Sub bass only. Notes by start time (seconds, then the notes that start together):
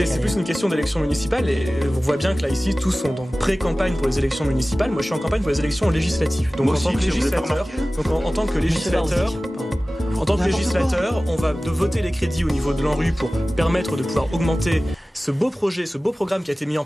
0.00 A1
0.83 G#1
1.11 A1
1.38 D2
2.22 D2
2.50 B1
3.33 D#1
3.61 E1
4.44 A1
5.27 G#1
5.55 A1
5.83 D2
6.66 D2
6.94 B1
7.77 D#1
8.05 E1
8.89 A1
9.72 G#1
10.00 A1
10.27 D2
11.11 D2
11.39 B1
11.66 D#2
11.81 C#2
12.09 B1
12.37 D#1
12.50 E1
13.33 A1
14.16 G#1
14.44 A1
14.72 D2